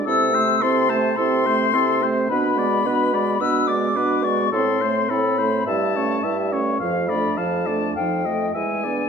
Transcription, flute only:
\new Staff \with { instrumentName = "Flute" } { \time 4/4 \key a \minor \tempo 4 = 106 e'''4 c'''8 a''8 c'''2 | b''2 e'''8 d'''4 cis'''8 | c'''4 b''4 a''4. r8 | f''8 b''8 a''4 g''4 gis''4 | }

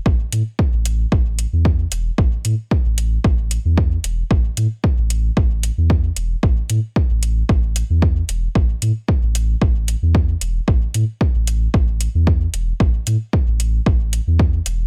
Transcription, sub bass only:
\new Staff \with { instrumentName = "Sub bass" } { \clef bass \time 4/4 \key c \major \tempo 4 = 113 a,,16 r16 a,16 r8 a,,8. a,,8. e,8. e,,16 r16 | a,,16 r16 a,16 r8 a,,8. a,,8. e,8. e,,16 r16 | a,,16 r16 a,16 r8 a,,8. a,,8. e,8. e,,16 r16 | a,,16 r16 a,16 r8 a,,8. a,,8. e,8. e,,16 r16 |
a,,16 r16 a,16 r8 a,,8. a,,8. e,8. e,,16 r16 | a,,16 r16 a,16 r8 a,,8. a,,8. e,8. e,,16 r16 | a,,16 r16 a,16 r8 a,,8. a,,8. e,8. e,,16 r16 | }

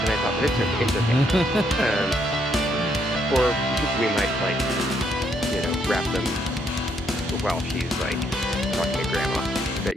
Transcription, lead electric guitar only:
\new Staff \with { instrumentName = "Lead electric guitar" } { \time 4/4 \key e \minor \tempo 4 = 145 b'2 r4 b'4 | c''8 d''8 e''8 e''8 d''4. e''8~ | e''2.~ e''8 r8 | b'8 d''4 a'8 g'8 e'8 r4 |
r1 | b'8 d''4 a'8 g'8 e'8 r4 | }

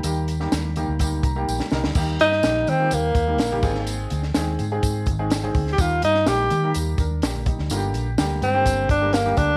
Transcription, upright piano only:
<<
  \new Staff \with { instrumentName = "Upright piano" } { \time 4/4 \key ees \major \tempo 4 = 125 r2 r8 bes''8 g''8 ees''8 | r1 | r1 | r2 r8 <d' bes'>8 <bes g'>8 <g ees'>8~ |
<g ees'>8 r2. r8 | }
  \new Staff \with { instrumentName = "Upright piano" } { \time 4/4 \key ees \major <ees g bes g'>8 r16 <ees g bes g'>8 r16 <ees g bes g'>16 r16 <ees g bes g'>8 r16 <ees g bes g'>8 r16 <ees g bes bes'>16 r16 | <ees g bes g'>8. r16 <ees g bes g'>8 r16 <ees g bes f' g'>8. r16 <ees g bes g'>16 r16 <ees g bes g'>16 <ees aes c' aes'>8~ | <ees aes c' aes'>8. r16 <ees aes c' aes'>8 r16 <ees aes c' aes'>8. r16 <ees aes c' aes'>16 r16 <ees aes c' aes'>8 r16 | <ees g bes g'>8. r16 <ees g bes g'>8 r16 <ees g bes g'>8. r4. |
<d g bes f' g'>8. r16 <d g bes g'>8 r16 <d g bes g'>8. r16 <d g bes g'>16 r16 <d g bes g'>8 r16 | }
>>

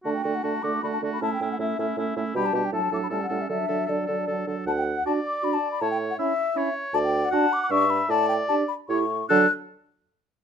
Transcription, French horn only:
\new Staff \with { instrumentName = "French horn" } { \time 3/4 \key d \major \tempo 4 = 155 a8 a8 a8 a8 a8 a8 | a8 a8 a8 a8 a8 a8 | g8 g8 fis8 fis8 g8 g8 | fis8 fis8 fis8 fis8 fis8 fis8 |
r4 d'4 d'4 | r4 cis'4 cis'4 | r4 d'4 d'4 | r4 d'4 e'4 |
fis8 r2 r8 | }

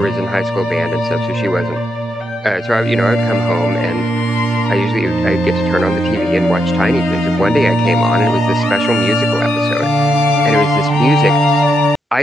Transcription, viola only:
\new Staff \with { instrumentName = "Viola" } { \time 6/8 \key bes \major \tempo 4. = 50 d''4. c''8 d''8 g''8 | r8 d'4. d'4 | ees'8 ees'4. ees'4 | r8 d'4. d'4 |
d'8 d'4. d'4 | }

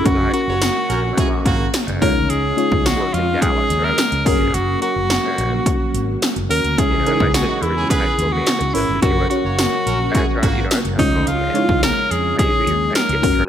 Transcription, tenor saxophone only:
\new Staff \with { instrumentName = "Tenor saxophone" } { \time 4/4 \key cis \dorian \tempo 4 = 107 fis'8 fis'2~ fis'8 r8 ais'8 | gis'4 fis'8 eis'8 gis'8. ais'8. gis'8 | fis'8 fis'2~ fis'8 r8 ais'8 | gis'4 fis'8 e'8 gis'8. fis'8. e'8 |
fis'8 fis'2~ fis'8 r8 dis'8 | eis'4 ais'8 gis'8 gis'4 ais'4 | }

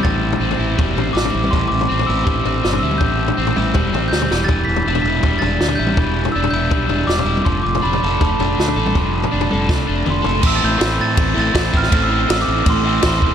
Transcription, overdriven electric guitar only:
\new Staff \with { instrumentName = "Overdriven electric guitar" } { \time 4/4 \key a \minor \tempo 4 = 162 <a, g c' e'>4 c'8 e'8 g8 c'8 g8 e'8 | a,4 c'8 e'8 g8 c'8 g8 e'8 | a,4 c'8 e'8 g8 c'8 g8 e8 | e4 d'8 e'8 g8 d'8 g8 e'8 |
e4 d'8 e'8 g8 d'8 g8 e'8 | f4 d'8 a'8 a8 d'8 a8 a'8 | f4 d'8 a'8 a8 d'8 a8 a'8 | <a, e a c' e'>8 <a c' e'>8 <e a c' e'>4. <a c' e'>8 <a, e a c' e'>8 <a c' e'>8 |
<a, e a c' e'>8 <a c' e'>8 <e a c' e'>4. <a c' e'>8 <a, e a c' e'>8 <a c' e'>8 | }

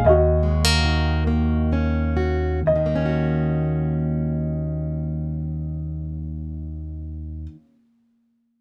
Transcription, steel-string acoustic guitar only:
\new Staff \with { instrumentName = "Steel-string acoustic guitar" } { \time 6/8 \key ees \minor \tempo 4. = 40 << { r8 aes16 bes8. bes8 des'8 ges'8 | <ees bes des' ges'>2.~ | <ees bes des' ges'>2. | } \\ { ees,4 ees2 | ees,2.~ | ees,2. | } >> }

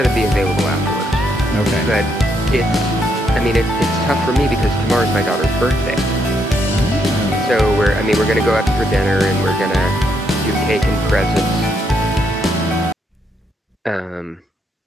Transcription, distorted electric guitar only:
\new Staff \with { instrumentName = "Distorted electric guitar" } { \time 4/4 \key e \dorian \tempo 4 = 111 <g, d g b d'>8 <g, d g b d'>8 <g, d g b d'>8 <g, d g b d'>8 <g, d g b d'>8 <g, d g b d'>8 <g, d g b d'>8 <g, d g b d'>8 | <a, e a cis' e'>8 <a, e a cis' e'>8 <a, e a cis' e'>8 <a, e a cis' e'>8 <a, e a cis' e'>8 <a, e a cis' e'>8 <a, e a cis' e'>8 <a, e a cis' e'>8 | <g b e' g'>8 <g b e' g'>8 <g b e' g'>8 <g b e' g'>8 <g b e' g'>8 <g b e' g'>8 <g b e' g'>8 <g b e' g'>8 | <g b d' g'>8 <g b d' g'>8 <g b d' g'>8 <g b d' g'>8 <g b d' g'>8 <g b d' g'>8 <g b d' g'>8 <g b d' g'>8 |
<g b d' g'>8 <g b d' g'>8 <g b d' g'>8 <g b d' g'>8 <g b d' g'>8 <g b d' g'>8 <g b d' g'>8 <g b d' g'>8 | <a cis' e' a'>8 <a cis' e' a'>8 <a cis' e' a'>8 <a cis' e' a'>8 <a cis' e' a'>8 <a cis' e' a'>8 <a cis' e' a'>8 <a cis' e' a'>8 | }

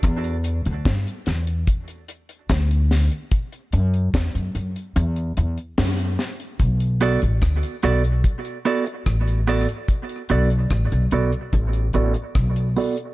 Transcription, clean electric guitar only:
\new Staff \with { instrumentName = "Clean electric guitar" } { \time 4/4 \key b \minor \tempo 4 = 73 r1 | r1 | r8 <b fis' a' d''>8 r8 <b fis' a' d''>8 r8 <b fis' a' d''>8 r8 <b fis' a' d''>8 | r8 <b fis' a' d''>8 r8 <b fis' a' d''>8 r8 <b fis' a' d''>8 r8 <b fis' a' d''>8 | }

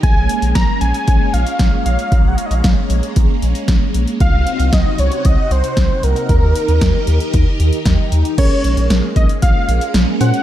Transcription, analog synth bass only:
\new Staff \with { instrumentName = "Analog synth bass" } { \clef bass \time 4/4 \key bes \minor \tempo 4 = 115 bes,,16 bes,,16 r16 bes,,16 bes,,16 r16 bes,,16 r16 bes,,16 r16 bes,,16 r16 bes,,16 r16 bes,,16 r16 | bes,,16 bes,,16 r16 bes,,16 bes,,16 r16 bes,,16 r16 bes,,16 r16 bes,,16 r16 bes,,16 r16 bes,,16 r16 | c,16 c,16 r16 c,16 c,16 r16 c,16 r16 c,16 r16 c,16 r16 c,16 r16 c,16 r16 | ees,16 ees,16 r16 ees,16 ees,16 r16 ees,16 r16 ees,16 r16 ees,16 r16 ees,16 r16 ees,16 r16 |
bes,,16 r16 bes,,16 bes,,16 bes,,16 r16 bes,,16 r16 bes,,16 r16 bes,,16 r16 bes,,16 r16 bes,16 r16 | }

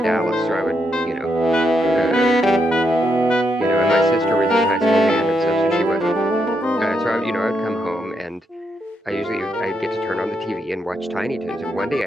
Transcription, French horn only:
\new Staff \with { instrumentName = "French horn" } { \time 2/4 \key e \phrygian \tempo 4 = 100 a16 f16 e4 r8 | e4. b8 | g8 e4 r8 | \key a \phrygian e4. bes8 |
a8 e4 f16 g16 | f16 g16 a16 bes16 c'16 a16 bes8 | a4 r4 | f'8 a'8 g'4 |
f'4 g'8 a'8 | f'4 g'4 | }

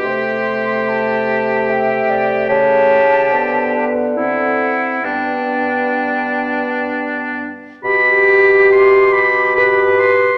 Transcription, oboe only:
\new Staff \with { instrumentName = "Oboe" } { \time 3/4 \key g \major \tempo 4 = 70 g'2. | g'4. r8 e'4 | d'2~ d'8 r8 | b''4 c'''8 b''8 b''8 c'''8 | }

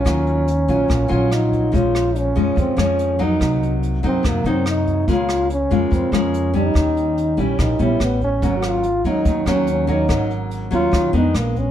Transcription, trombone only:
\new Staff \with { instrumentName = "Trombone" } { \time 4/4 \key aes \mixolydian \tempo 4 = 144 des'2. ees'4 | f'4 des'4 c'8 des'4 ees'8~ | ees'4 r8 c'8 bes8 c'8 ees'4 | f'4 des'4 c'8 des'4 ees'8~ |
ees'4. des'8 ees'8 fes'8 b8 cis'8~ | \tuplet 3/2 { cis'8 ges'16 f'8.~ } f'8 ees'4 des'8 des'8 ees'8~ | ees'8 r4 f'4 ees'8 bes8 des'8 | }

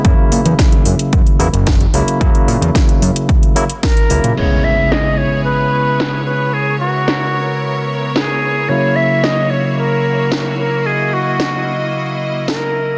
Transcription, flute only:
\new Staff \with { instrumentName = "Flute" } { \time 4/4 \key cis \dorian \tempo 4 = 111 r1 | r2. ais'4 | cis''8 e''8 dis''8 cis''8 b'4. b'8 | gis'8 fis'2 r8 gis'4 |
cis''8 e''8 dis''8 cis''8 ais'4. ais'8 | gis'8 fis'2 r8 ais'4 | }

